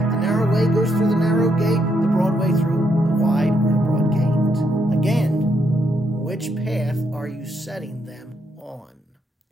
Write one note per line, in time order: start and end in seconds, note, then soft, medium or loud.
0.00 1.03 B2 medium
0.00 2.78 E3 medium
0.00 2.78 G#3 medium
0.00 2.78 E4 medium
1.07 2.80 C#3 medium
2.82 6.22 B2 medium
2.82 6.22 D#3 medium
2.82 6.21 G#3 medium
2.82 6.21 D#4 medium